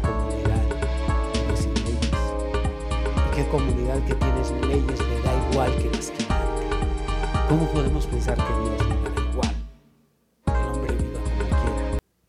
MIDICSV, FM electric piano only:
0, 0, Header, 1, 2, 480
1, 0, Start_track
1, 0, Tempo, 521739
1, 37, Time_signature, 4, 2, 24, 8
1, 11030, End_track
2, 0, Start_track
2, 0, Title_t, "FM electric piano"
2, 0, Program_c, 0, 5
2, 0, Control_c, 0, 64, 127
2, 34, Note_on_c, 0, 62, 87
2, 38, Note_on_c, 0, 64, 82
2, 42, Note_on_c, 0, 69, 80
2, 46, Note_on_c, 0, 73, 98
2, 47, Control_c, 0, 64, 0
2, 199, Control_c, 0, 64, 127
2, 811, Note_off_c, 0, 62, 0
2, 813, Note_off_c, 0, 64, 0
2, 815, Note_off_c, 0, 69, 0
2, 817, Note_off_c, 0, 73, 0
2, 995, Note_on_c, 0, 61, 71
2, 999, Note_on_c, 0, 64, 79
2, 1004, Note_on_c, 0, 69, 80
2, 1008, Note_on_c, 0, 73, 98
2, 1053, Note_on_c, 0, 62, 82
2, 1063, Note_off_c, 0, 61, 0
2, 1773, Note_off_c, 0, 64, 0
2, 1776, Note_off_c, 0, 69, 0
2, 1778, Note_off_c, 0, 73, 0
2, 1800, Note_off_c, 0, 62, 0
2, 1954, Note_on_c, 0, 61, 88
2, 1959, Note_on_c, 0, 63, 81
2, 1962, Note_on_c, 0, 68, 77
2, 1966, Note_on_c, 0, 72, 97
2, 1968, Control_c, 0, 64, 0
2, 2117, Control_c, 0, 64, 127
2, 2731, Note_off_c, 0, 61, 0
2, 2733, Note_off_c, 0, 63, 0
2, 2735, Note_off_c, 0, 68, 0
2, 2737, Note_off_c, 0, 72, 0
2, 2917, Note_on_c, 0, 61, 87
2, 2920, Note_on_c, 0, 63, 77
2, 2924, Note_on_c, 0, 68, 78
2, 2927, Note_on_c, 0, 70, 95
2, 3692, Note_off_c, 0, 61, 0
2, 3694, Note_off_c, 0, 63, 0
2, 3696, Note_off_c, 0, 68, 0
2, 3697, Note_off_c, 0, 70, 0
2, 3874, Note_on_c, 0, 62, 88
2, 3878, Note_on_c, 0, 63, 83
2, 3882, Note_on_c, 0, 65, 85
2, 3886, Note_on_c, 0, 70, 99
2, 3890, Control_c, 0, 64, 0
2, 4056, Control_c, 0, 64, 127
2, 4651, Note_off_c, 0, 62, 0
2, 4653, Note_off_c, 0, 63, 0
2, 4655, Note_off_c, 0, 65, 0
2, 4657, Note_off_c, 0, 70, 0
2, 4835, Note_on_c, 0, 62, 85
2, 4839, Note_on_c, 0, 63, 78
2, 4843, Note_on_c, 0, 65, 77
2, 4846, Note_on_c, 0, 67, 75
2, 4905, Note_on_c, 0, 69, 93
2, 4908, Note_off_c, 0, 67, 0
2, 5612, Note_off_c, 0, 62, 0
2, 5614, Note_off_c, 0, 63, 0
2, 5615, Note_off_c, 0, 65, 0
2, 5647, Note_off_c, 0, 69, 0
2, 5794, Note_on_c, 0, 63, 93
2, 5798, Note_on_c, 0, 67, 82
2, 5802, Note_on_c, 0, 68, 83
2, 5806, Note_on_c, 0, 70, 100
2, 5810, Control_c, 0, 64, 0
2, 5972, Control_c, 0, 64, 127
2, 6571, Note_off_c, 0, 63, 0
2, 6573, Note_off_c, 0, 67, 0
2, 6575, Note_off_c, 0, 68, 0
2, 6577, Note_off_c, 0, 70, 0
2, 6755, Note_on_c, 0, 63, 89
2, 6759, Note_on_c, 0, 67, 83
2, 6762, Note_on_c, 0, 68, 75
2, 6767, Note_on_c, 0, 70, 94
2, 7531, Note_off_c, 0, 63, 0
2, 7533, Note_off_c, 0, 67, 0
2, 7535, Note_off_c, 0, 68, 0
2, 7537, Note_off_c, 0, 70, 0
2, 7716, Note_on_c, 0, 62, 91
2, 7721, Note_on_c, 0, 64, 80
2, 7724, Note_on_c, 0, 69, 84
2, 7728, Control_c, 0, 64, 0
2, 7730, Note_on_c, 0, 72, 80
2, 7787, Note_on_c, 0, 73, 97
2, 7790, Note_off_c, 0, 72, 0
2, 7877, Control_c, 0, 64, 127
2, 8492, Note_off_c, 0, 62, 0
2, 8494, Note_off_c, 0, 64, 0
2, 8496, Note_off_c, 0, 69, 0
2, 8528, Note_off_c, 0, 73, 0
2, 8689, Control_c, 0, 64, 0
2, 9634, Note_on_c, 0, 61, 88
2, 9638, Note_on_c, 0, 63, 80
2, 9642, Note_on_c, 0, 68, 80
2, 9647, Note_on_c, 0, 70, 78
2, 9704, Note_on_c, 0, 72, 99
2, 9708, Note_off_c, 0, 70, 0
2, 9822, Control_c, 0, 64, 127
2, 10411, Note_off_c, 0, 61, 0
2, 10413, Note_off_c, 0, 63, 0
2, 10415, Note_off_c, 0, 68, 0
2, 10446, Note_off_c, 0, 72, 0
2, 10598, Note_on_c, 0, 61, 85
2, 10603, Note_on_c, 0, 63, 75
2, 10607, Note_on_c, 0, 68, 77
2, 10611, Note_on_c, 0, 72, 92
2, 10844, Note_off_c, 0, 72, 0
2, 11030, Note_off_c, 0, 61, 0
2, 11030, Note_off_c, 0, 63, 0
2, 11030, Note_off_c, 0, 68, 0
2, 11030, End_track
0, 0, End_of_file